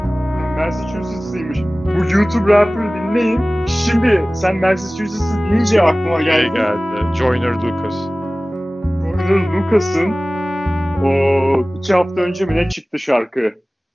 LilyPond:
<<
  \new Staff \with { instrumentName = "Flugelhorn" } { \time 6/8 \key e \lydian \tempo 4. = 66 dis'2 r4 | fis'8 e'8 fis'8 dis'8 e'8 fis'8 | gis'4 r4. gis'8~ | gis'8 fis'4 e'4. |
e'2 r4 | fis'8 e'8 fis'8 d'4. | cis'4 r2 | }
  \new Staff \with { instrumentName = "Grand piano" } { \clef bass \time 6/8 \key e \lydian <fis, fis>8 fis8 b,8 fis8 b,8 fis8 | fis8 b8 gis8 b8 e'8 b8 | b,8 b8 e8 b8 e8 b8 | fis8 cis'8 fis8 cis'8 fis8 cis'8 |
cis8 cis'8 fis8 cis'8 fis8 cis'8 | fis8 fis8 fis8 fis8 fis8 fis8 | fis8 fis8 fis8 fis8 <fis d''>8 <fis fis''>8 | }
  \new Staff \with { instrumentName = "Fingered electric bass" } { \clef bass \time 6/8 \key e \lydian b,,2~ b,,8 dis,8 | e,2~ e,8 dis,8 | e,2~ e,8 e,8 | fis,2~ fis,8 e,8 |
fis,2~ fis,8 e,8 | fis,2~ fis,8 e,8 | fis,2~ fis,8 a,,8 | }
>>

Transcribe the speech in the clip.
ha, Massachusetts'lıymış. Bu YouTube rapper dinleyin. Şimdi sen Massachusetts'ı deyince aklıma Şey geldi. geldi. Joyner Lucas. Joyner Lucas'ın o iki hafta önce mi ne çıktı şarkı?